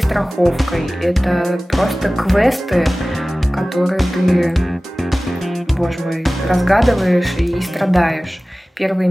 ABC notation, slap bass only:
X:1
M:4/4
L:1/16
Q:1/4=106
K:Fm
V:1 name="Slap bass" clef=bass
F,,,2 z F,,, z F,,, F,,2 C,,2 z2 C,,2 B,,,2 | B,,,2 z B,,, z B,,, E,,2 D,,2 z4 =E,,2 | F,,2 z F,, z F,, F,2 C,,2 z2 C,,2 B,,,2 | B,,,2 z B,,, z B,,, E,2 E,, z F,, B,,, z C,, D,, =D,, |]